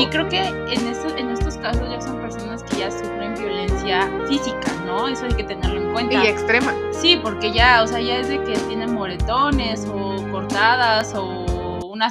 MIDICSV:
0, 0, Header, 1, 7, 480
1, 0, Start_track
1, 0, Key_signature, -4, "major"
1, 0, Tempo, 649351
1, 1288, Time_signature, 6, 3, 24, 8
1, 8741, End_track
2, 0, Start_track
2, 0, Title_t, "Alto saxophone"
2, 0, Program_c, 0, 65
2, 0, Note_on_c, 0, 67, 86
2, 209, Note_on_c, 0, 70, 91
2, 220, Note_off_c, 0, 67, 0
2, 324, Note_off_c, 0, 70, 0
2, 328, Note_on_c, 0, 70, 81
2, 572, Note_on_c, 0, 67, 87
2, 583, Note_off_c, 0, 70, 0
2, 1110, Note_off_c, 0, 67, 0
2, 1304, Note_on_c, 0, 63, 67
2, 1746, Note_off_c, 0, 63, 0
2, 2033, Note_on_c, 0, 65, 82
2, 2502, Note_on_c, 0, 68, 89
2, 2513, Note_off_c, 0, 65, 0
2, 2738, Note_on_c, 0, 67, 98
2, 2749, Note_off_c, 0, 68, 0
2, 3093, Note_off_c, 0, 67, 0
2, 3099, Note_on_c, 0, 70, 88
2, 3212, Note_on_c, 0, 72, 81
2, 3223, Note_off_c, 0, 70, 0
2, 3407, Note_off_c, 0, 72, 0
2, 3407, Note_on_c, 0, 72, 69
2, 3458, Note_on_c, 0, 70, 85
2, 3469, Note_off_c, 0, 72, 0
2, 3993, Note_off_c, 0, 70, 0
2, 4173, Note_on_c, 0, 68, 92
2, 4861, Note_off_c, 0, 68, 0
2, 4893, Note_on_c, 0, 68, 95
2, 5113, Note_off_c, 0, 68, 0
2, 5134, Note_on_c, 0, 63, 78
2, 5321, Note_on_c, 0, 64, 58
2, 5332, Note_off_c, 0, 63, 0
2, 5378, Note_on_c, 0, 65, 74
2, 5389, Note_off_c, 0, 64, 0
2, 5554, Note_on_c, 0, 66, 61
2, 5565, Note_off_c, 0, 65, 0
2, 5619, Note_on_c, 0, 67, 86
2, 5630, Note_off_c, 0, 66, 0
2, 6812, Note_off_c, 0, 67, 0
2, 8741, End_track
3, 0, Start_track
3, 0, Title_t, "Horn section"
3, 0, Program_c, 1, 61
3, 0, Note_on_c, 1, 58, 64
3, 0, Note_on_c, 1, 63, 68
3, 0, Note_on_c, 1, 67, 80
3, 211, Note_off_c, 1, 67, 0
3, 217, Note_on_c, 1, 70, 86
3, 324, Note_off_c, 1, 70, 0
3, 334, Note_on_c, 1, 70, 89
3, 545, Note_off_c, 1, 63, 0
3, 546, Note_off_c, 1, 58, 0
3, 554, Note_off_c, 1, 70, 0
3, 581, Note_on_c, 1, 58, 69
3, 583, Note_on_c, 1, 63, 62
3, 586, Note_on_c, 1, 67, 95
3, 1117, Note_off_c, 1, 67, 0
3, 1265, Note_off_c, 1, 58, 0
3, 1266, Note_off_c, 1, 63, 0
3, 1301, Note_on_c, 1, 58, 52
3, 1303, Note_on_c, 1, 63, 66
3, 1746, Note_off_c, 1, 63, 0
3, 1899, Note_off_c, 1, 58, 0
3, 2024, Note_on_c, 1, 61, 64
3, 2028, Note_on_c, 1, 58, 62
3, 2043, Note_on_c, 1, 65, 80
3, 2476, Note_off_c, 1, 65, 0
3, 2504, Note_on_c, 1, 68, 84
3, 2707, Note_off_c, 1, 61, 0
3, 2709, Note_off_c, 1, 58, 0
3, 2736, Note_off_c, 1, 68, 0
3, 2739, Note_on_c, 1, 60, 61
3, 2742, Note_on_c, 1, 63, 64
3, 2751, Note_on_c, 1, 67, 86
3, 3095, Note_on_c, 1, 70, 81
3, 3099, Note_off_c, 1, 67, 0
3, 3211, Note_off_c, 1, 70, 0
3, 3219, Note_on_c, 1, 72, 90
3, 3424, Note_off_c, 1, 60, 0
3, 3425, Note_off_c, 1, 63, 0
3, 3437, Note_off_c, 1, 72, 0
3, 3450, Note_on_c, 1, 63, 71
3, 3455, Note_on_c, 1, 67, 72
3, 3456, Note_on_c, 1, 70, 97
3, 3992, Note_off_c, 1, 70, 0
3, 4139, Note_off_c, 1, 63, 0
3, 4142, Note_off_c, 1, 67, 0
3, 4169, Note_on_c, 1, 68, 93
3, 4171, Note_on_c, 1, 60, 70
3, 4173, Note_on_c, 1, 65, 70
3, 4859, Note_off_c, 1, 60, 0
3, 4859, Note_off_c, 1, 68, 0
3, 4861, Note_off_c, 1, 65, 0
3, 4890, Note_on_c, 1, 68, 102
3, 5112, Note_off_c, 1, 68, 0
3, 5139, Note_on_c, 1, 63, 86
3, 5373, Note_off_c, 1, 63, 0
3, 5377, Note_on_c, 1, 65, 83
3, 5612, Note_off_c, 1, 65, 0
3, 5618, Note_on_c, 1, 67, 82
3, 5622, Note_on_c, 1, 58, 62
3, 5624, Note_on_c, 1, 63, 64
3, 6785, Note_off_c, 1, 58, 0
3, 6785, Note_off_c, 1, 63, 0
3, 6812, Note_off_c, 1, 67, 0
3, 8741, End_track
4, 0, Start_track
4, 0, Title_t, "Grand piano"
4, 0, Program_c, 2, 0
4, 0, Control_c, 2, 64, 127
4, 0, Note_on_c, 2, 39, 51
4, 0, Note_on_c, 2, 51, 52
4, 0, Note_on_c, 2, 63, 64
4, 0, Note_on_c, 2, 67, 62
4, 0, Note_on_c, 2, 70, 75
4, 420, Note_off_c, 2, 63, 0
4, 423, Note_off_c, 2, 67, 0
4, 426, Note_off_c, 2, 70, 0
4, 551, Note_on_c, 2, 63, 59
4, 556, Note_on_c, 2, 67, 55
4, 563, Note_on_c, 2, 70, 64
4, 1141, Note_off_c, 2, 63, 0
4, 1143, Note_off_c, 2, 67, 0
4, 1147, Note_off_c, 2, 70, 0
4, 1251, Note_off_c, 2, 39, 0
4, 1253, Note_off_c, 2, 51, 0
4, 1270, Note_on_c, 2, 61, 63
4, 1281, Note_on_c, 2, 34, 59
4, 1281, Note_on_c, 2, 46, 58
4, 1282, Note_on_c, 2, 65, 65
4, 1286, Note_on_c, 2, 70, 70
4, 1298, Control_c, 2, 64, 0
4, 1411, Control_c, 2, 64, 127
4, 1861, Note_off_c, 2, 61, 0
4, 1867, Note_off_c, 2, 65, 0
4, 1869, Note_off_c, 2, 70, 0
4, 1997, Note_on_c, 2, 61, 64
4, 2005, Note_on_c, 2, 65, 58
4, 2013, Note_on_c, 2, 69, 57
4, 2059, Note_off_c, 2, 69, 0
4, 2061, Note_on_c, 2, 70, 72
4, 2584, Note_off_c, 2, 61, 0
4, 2588, Note_off_c, 2, 65, 0
4, 2616, Note_off_c, 2, 70, 0
4, 2695, Note_off_c, 2, 34, 0
4, 2695, Note_off_c, 2, 46, 0
4, 2723, Note_on_c, 2, 60, 69
4, 2728, Note_on_c, 2, 61, 53
4, 2729, Note_on_c, 2, 36, 60
4, 2730, Note_on_c, 2, 48, 50
4, 2734, Note_on_c, 2, 67, 69
4, 2738, Control_c, 2, 64, 0
4, 2776, Note_on_c, 2, 63, 67
4, 2777, Note_off_c, 2, 61, 0
4, 2845, Control_c, 2, 64, 127
4, 3307, Note_off_c, 2, 60, 0
4, 3313, Note_off_c, 2, 67, 0
4, 3334, Note_off_c, 2, 63, 0
4, 3435, Note_on_c, 2, 60, 64
4, 3438, Note_on_c, 2, 63, 60
4, 3445, Note_on_c, 2, 65, 69
4, 4023, Note_off_c, 2, 60, 0
4, 4025, Note_off_c, 2, 63, 0
4, 4028, Note_off_c, 2, 65, 0
4, 4139, Note_off_c, 2, 36, 0
4, 4139, Note_off_c, 2, 48, 0
4, 4156, Note_on_c, 2, 60, 69
4, 4163, Note_on_c, 2, 29, 60
4, 4164, Note_on_c, 2, 41, 63
4, 4166, Note_on_c, 2, 65, 64
4, 4172, Note_on_c, 2, 68, 84
4, 4178, Control_c, 2, 64, 0
4, 4288, Control_c, 2, 64, 127
4, 4743, Note_off_c, 2, 60, 0
4, 4749, Note_off_c, 2, 65, 0
4, 4751, Note_off_c, 2, 68, 0
4, 4883, Note_on_c, 2, 60, 70
4, 4888, Note_on_c, 2, 65, 59
4, 4894, Note_on_c, 2, 69, 57
4, 4939, Note_off_c, 2, 69, 0
4, 4945, Note_on_c, 2, 70, 67
4, 5467, Note_off_c, 2, 60, 0
4, 5469, Note_off_c, 2, 65, 0
4, 5498, Note_off_c, 2, 70, 0
4, 5575, Note_off_c, 2, 29, 0
4, 5576, Note_off_c, 2, 41, 0
4, 5606, Note_on_c, 2, 58, 72
4, 5607, Note_on_c, 2, 51, 62
4, 5609, Note_on_c, 2, 63, 64
4, 5611, Note_on_c, 2, 39, 51
4, 5612, Note_on_c, 2, 66, 65
4, 5617, Control_c, 2, 64, 0
4, 5658, Note_off_c, 2, 66, 0
4, 5662, Note_on_c, 2, 67, 80
4, 5760, Control_c, 2, 64, 127
4, 6188, Note_off_c, 2, 58, 0
4, 6190, Note_off_c, 2, 63, 0
4, 6216, Note_off_c, 2, 67, 0
4, 6320, Note_on_c, 2, 58, 82
4, 6325, Note_on_c, 2, 63, 73
4, 6332, Note_on_c, 2, 65, 89
4, 6561, Note_on_c, 2, 75, 65
4, 6787, Note_off_c, 2, 75, 0
4, 6800, Note_on_c, 2, 79, 59
4, 6905, Note_off_c, 2, 58, 0
4, 6908, Note_off_c, 2, 63, 0
4, 6911, Note_off_c, 2, 65, 0
4, 7017, Note_off_c, 2, 51, 0
4, 7019, Note_off_c, 2, 39, 0
4, 7026, Note_off_c, 2, 79, 0
4, 7034, Note_on_c, 2, 56, 72
4, 7035, Note_on_c, 2, 60, 70
4, 7038, Note_on_c, 2, 32, 60
4, 7038, Note_on_c, 2, 63, 64
4, 7039, Note_on_c, 2, 44, 57
4, 7040, Note_on_c, 2, 67, 63
4, 7044, Note_on_c, 2, 72, 82
4, 7056, Control_c, 2, 64, 0
4, 7190, Control_c, 2, 64, 127
4, 7622, Note_off_c, 2, 56, 0
4, 7622, Note_off_c, 2, 60, 0
4, 7624, Note_off_c, 2, 63, 0
4, 7625, Note_off_c, 2, 67, 0
4, 7627, Note_off_c, 2, 72, 0
4, 7760, Note_on_c, 2, 56, 57
4, 7761, Note_on_c, 2, 60, 55
4, 7765, Note_on_c, 2, 63, 55
4, 7768, Note_on_c, 2, 67, 56
4, 7773, Note_on_c, 2, 68, 53
4, 7818, Note_off_c, 2, 68, 0
4, 7819, Note_on_c, 2, 70, 65
4, 8344, Note_off_c, 2, 56, 0
4, 8345, Note_off_c, 2, 60, 0
4, 8347, Note_off_c, 2, 63, 0
4, 8349, Note_off_c, 2, 67, 0
4, 8374, Note_off_c, 2, 70, 0
4, 8452, Note_off_c, 2, 32, 0
4, 8452, Note_off_c, 2, 44, 0
4, 8485, Note_on_c, 2, 57, 70
4, 8486, Note_on_c, 2, 60, 64
4, 8487, Note_on_c, 2, 41, 50
4, 8489, Note_on_c, 2, 29, 53
4, 8489, Note_on_c, 2, 63, 59
4, 8493, Note_on_c, 2, 65, 62
4, 8494, Control_c, 2, 64, 0
4, 8496, Note_on_c, 2, 72, 73
4, 8630, Control_c, 2, 64, 127
4, 8741, Note_off_c, 2, 29, 0
4, 8741, Note_off_c, 2, 41, 0
4, 8741, Note_off_c, 2, 57, 0
4, 8741, Note_off_c, 2, 60, 0
4, 8741, Note_off_c, 2, 63, 0
4, 8741, Note_off_c, 2, 65, 0
4, 8741, Note_off_c, 2, 72, 0
4, 8741, End_track
5, 0, Start_track
5, 0, Title_t, "String section"
5, 0, Program_c, 3, 48
5, 7035, Note_on_c, 3, 63, 51
5, 7037, Note_on_c, 3, 60, 57
5, 7038, Note_on_c, 3, 79, 60
5, 7042, Note_on_c, 3, 51, 51
5, 8467, Note_off_c, 3, 79, 0
5, 8469, Note_off_c, 3, 51, 0
5, 8472, Note_on_c, 3, 57, 54
5, 8475, Note_on_c, 3, 65, 65
5, 8741, Note_off_c, 3, 57, 0
5, 8741, Note_off_c, 3, 60, 0
5, 8741, Note_off_c, 3, 63, 0
5, 8741, Note_off_c, 3, 65, 0
5, 8741, End_track
6, 0, Start_track
6, 0, Title_t, "Tonewheel organ"
6, 0, Program_c, 4, 16
6, 0, Note_on_c, 4, 55, 59
6, 0, Note_on_c, 4, 58, 52
6, 0, Note_on_c, 4, 63, 57
6, 0, Note_on_c, 4, 70, 71
6, 1270, Note_off_c, 4, 55, 0
6, 1270, Note_off_c, 4, 63, 0
6, 1279, Note_on_c, 4, 53, 56
6, 1281, Note_on_c, 4, 61, 55
6, 2696, Note_off_c, 4, 70, 0
6, 2697, Note_off_c, 4, 58, 0
6, 2709, Note_off_c, 4, 53, 0
6, 2710, Note_off_c, 4, 61, 0
6, 2723, Note_on_c, 4, 51, 60
6, 2723, Note_on_c, 4, 55, 58
6, 2724, Note_on_c, 4, 67, 65
6, 2727, Note_on_c, 4, 60, 52
6, 4151, Note_off_c, 4, 51, 0
6, 4151, Note_off_c, 4, 55, 0
6, 4151, Note_off_c, 4, 67, 0
6, 4164, Note_on_c, 4, 56, 54
6, 4165, Note_on_c, 4, 53, 62
6, 4165, Note_on_c, 4, 68, 63
6, 5578, Note_off_c, 4, 60, 0
6, 5591, Note_off_c, 4, 56, 0
6, 5591, Note_off_c, 4, 68, 0
6, 5592, Note_off_c, 4, 53, 0
6, 5596, Note_on_c, 4, 51, 62
6, 5596, Note_on_c, 4, 67, 64
6, 5597, Note_on_c, 4, 58, 56
6, 5599, Note_on_c, 4, 55, 56
6, 7026, Note_off_c, 4, 51, 0
6, 7026, Note_off_c, 4, 67, 0
6, 7027, Note_off_c, 4, 58, 0
6, 7028, Note_off_c, 4, 55, 0
6, 7030, Note_on_c, 4, 44, 41
6, 7035, Note_on_c, 4, 56, 39
6, 7039, Note_on_c, 4, 60, 46
6, 7297, Note_on_c, 4, 63, 64
6, 7469, Note_on_c, 4, 70, 57
6, 7485, Note_off_c, 4, 63, 0
6, 7524, Note_off_c, 4, 70, 0
6, 7536, Note_on_c, 4, 68, 89
6, 7777, Note_on_c, 4, 67, 81
6, 7778, Note_off_c, 4, 68, 0
6, 8233, Note_off_c, 4, 44, 0
6, 8242, Note_off_c, 4, 60, 0
6, 8242, Note_on_c, 4, 44, 39
6, 8246, Note_on_c, 4, 55, 40
6, 8251, Note_on_c, 4, 60, 46
6, 8253, Note_on_c, 4, 65, 77
6, 8265, Note_off_c, 4, 67, 0
6, 8359, Note_off_c, 4, 65, 0
6, 8450, Note_off_c, 4, 56, 0
6, 8459, Note_off_c, 4, 44, 0
6, 8462, Note_off_c, 4, 55, 0
6, 8465, Note_off_c, 4, 60, 0
6, 8470, Note_on_c, 4, 41, 48
6, 8474, Note_on_c, 4, 51, 43
6, 8479, Note_on_c, 4, 63, 70
6, 8480, Note_on_c, 4, 57, 48
6, 8741, Note_off_c, 4, 41, 0
6, 8741, Note_off_c, 4, 51, 0
6, 8741, Note_off_c, 4, 57, 0
6, 8741, Note_off_c, 4, 63, 0
6, 8741, End_track
7, 0, Start_track
7, 0, Title_t, "Drums"
7, 86, Note_on_c, 9, 42, 54
7, 160, Note_off_c, 9, 42, 0
7, 322, Note_on_c, 9, 42, 48
7, 333, Note_on_c, 9, 38, 33
7, 396, Note_off_c, 9, 42, 0
7, 407, Note_off_c, 9, 38, 0
7, 557, Note_on_c, 9, 42, 85
7, 570, Note_on_c, 9, 38, 96
7, 631, Note_off_c, 9, 42, 0
7, 644, Note_off_c, 9, 38, 0
7, 802, Note_on_c, 9, 42, 42
7, 876, Note_off_c, 9, 42, 0
7, 1039, Note_on_c, 9, 42, 47
7, 1042, Note_on_c, 9, 36, 85
7, 1113, Note_off_c, 9, 42, 0
7, 1116, Note_off_c, 9, 36, 0
7, 1280, Note_on_c, 9, 42, 77
7, 1283, Note_on_c, 9, 36, 80
7, 1353, Note_off_c, 9, 42, 0
7, 1357, Note_off_c, 9, 36, 0
7, 1528, Note_on_c, 9, 42, 49
7, 1602, Note_off_c, 9, 42, 0
7, 1766, Note_on_c, 9, 42, 50
7, 1840, Note_off_c, 9, 42, 0
7, 2001, Note_on_c, 9, 42, 96
7, 2007, Note_on_c, 9, 39, 76
7, 2014, Note_on_c, 9, 38, 97
7, 2075, Note_off_c, 9, 42, 0
7, 2081, Note_off_c, 9, 39, 0
7, 2088, Note_off_c, 9, 38, 0
7, 2246, Note_on_c, 9, 42, 49
7, 2320, Note_off_c, 9, 42, 0
7, 2483, Note_on_c, 9, 42, 50
7, 2557, Note_off_c, 9, 42, 0
7, 2722, Note_on_c, 9, 42, 73
7, 2725, Note_on_c, 9, 36, 89
7, 2796, Note_off_c, 9, 42, 0
7, 2798, Note_off_c, 9, 36, 0
7, 2966, Note_on_c, 9, 42, 56
7, 3040, Note_off_c, 9, 42, 0
7, 3204, Note_on_c, 9, 42, 46
7, 3278, Note_off_c, 9, 42, 0
7, 3440, Note_on_c, 9, 42, 90
7, 3446, Note_on_c, 9, 39, 79
7, 3452, Note_on_c, 9, 38, 99
7, 3514, Note_off_c, 9, 42, 0
7, 3520, Note_off_c, 9, 39, 0
7, 3526, Note_off_c, 9, 38, 0
7, 3684, Note_on_c, 9, 42, 43
7, 3758, Note_off_c, 9, 42, 0
7, 3919, Note_on_c, 9, 42, 54
7, 3924, Note_on_c, 9, 36, 88
7, 3993, Note_off_c, 9, 42, 0
7, 3998, Note_off_c, 9, 36, 0
7, 4163, Note_on_c, 9, 42, 74
7, 4165, Note_on_c, 9, 36, 85
7, 4237, Note_off_c, 9, 42, 0
7, 4239, Note_off_c, 9, 36, 0
7, 4409, Note_on_c, 9, 42, 46
7, 4483, Note_off_c, 9, 42, 0
7, 4645, Note_on_c, 9, 42, 50
7, 4719, Note_off_c, 9, 42, 0
7, 4883, Note_on_c, 9, 42, 84
7, 4891, Note_on_c, 9, 39, 79
7, 4896, Note_on_c, 9, 38, 96
7, 4957, Note_off_c, 9, 42, 0
7, 4965, Note_off_c, 9, 39, 0
7, 4970, Note_off_c, 9, 38, 0
7, 5126, Note_on_c, 9, 42, 51
7, 5200, Note_off_c, 9, 42, 0
7, 5362, Note_on_c, 9, 42, 51
7, 5435, Note_off_c, 9, 42, 0
7, 5605, Note_on_c, 9, 36, 92
7, 5607, Note_on_c, 9, 42, 73
7, 5679, Note_off_c, 9, 36, 0
7, 5680, Note_off_c, 9, 42, 0
7, 5854, Note_on_c, 9, 42, 56
7, 5928, Note_off_c, 9, 42, 0
7, 6084, Note_on_c, 9, 42, 47
7, 6095, Note_on_c, 9, 38, 32
7, 6158, Note_off_c, 9, 42, 0
7, 6169, Note_off_c, 9, 38, 0
7, 6322, Note_on_c, 9, 42, 91
7, 6326, Note_on_c, 9, 39, 77
7, 6334, Note_on_c, 9, 38, 89
7, 6396, Note_off_c, 9, 42, 0
7, 6400, Note_off_c, 9, 39, 0
7, 6408, Note_off_c, 9, 38, 0
7, 6562, Note_on_c, 9, 42, 47
7, 6636, Note_off_c, 9, 42, 0
7, 6796, Note_on_c, 9, 42, 54
7, 6801, Note_on_c, 9, 36, 83
7, 6870, Note_off_c, 9, 42, 0
7, 6874, Note_off_c, 9, 36, 0
7, 7039, Note_on_c, 9, 42, 78
7, 7041, Note_on_c, 9, 36, 86
7, 7113, Note_off_c, 9, 42, 0
7, 7115, Note_off_c, 9, 36, 0
7, 7287, Note_on_c, 9, 42, 42
7, 7361, Note_off_c, 9, 42, 0
7, 7523, Note_on_c, 9, 42, 43
7, 7597, Note_off_c, 9, 42, 0
7, 7759, Note_on_c, 9, 42, 89
7, 7772, Note_on_c, 9, 38, 85
7, 7833, Note_off_c, 9, 42, 0
7, 7845, Note_off_c, 9, 38, 0
7, 8003, Note_on_c, 9, 42, 43
7, 8077, Note_off_c, 9, 42, 0
7, 8238, Note_on_c, 9, 42, 43
7, 8312, Note_off_c, 9, 42, 0
7, 8484, Note_on_c, 9, 36, 77
7, 8485, Note_on_c, 9, 42, 75
7, 8558, Note_off_c, 9, 36, 0
7, 8558, Note_off_c, 9, 42, 0
7, 8741, End_track
0, 0, End_of_file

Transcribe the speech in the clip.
Y creo que en, este, en estos casos ya son personas que ya sufren violencia física, ¿no? Eso hay que tenerlo en cuenta. Y extrema. Sí, porque ya, o sea, ya es de que tienen moretones o cortadas o una